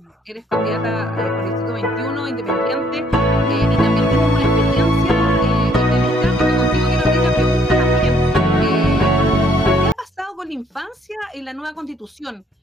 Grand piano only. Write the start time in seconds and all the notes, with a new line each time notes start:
0.51 A1 A2 B3 E4 A4 C#5
1.17 B3 E4 A4 B4
1.24 C#5
1.83 B3 E4 A4 B4
2.48 B3 E4 A4 C#5
3.13 A2 B3 E4 A4 C#5
3.79 B3 E4 A4 C#5
4.44 B3 E4 A4 C#5
5.09 B3 E4 A4 C#5
5.74 B2 B3 D#4 F#4 D#5
6.39 B3 D#4 F#4 D#5
7.05 B3 D#4 F#4 D#5
7.70 B3 D#4 F#4 D#5
8.35 A3 E4 F#4 C#5
9.00 A3 E4 F#4 C#5
9.65 A3 E4 F#4 C#5